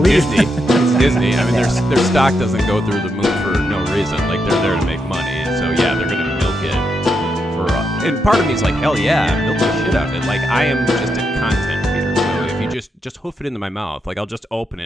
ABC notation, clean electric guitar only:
X:1
M:4/4
L:1/8
Q:1/4=94
K:Ador
V:1 name="Clean electric guitar"
D,2 B, B,,3 F,2 | A,, G, C D, D A, E C, | C, B, E G G, B, A B, | A,, C E D, D A, E C, |
C, B, E G G, B, A B, |]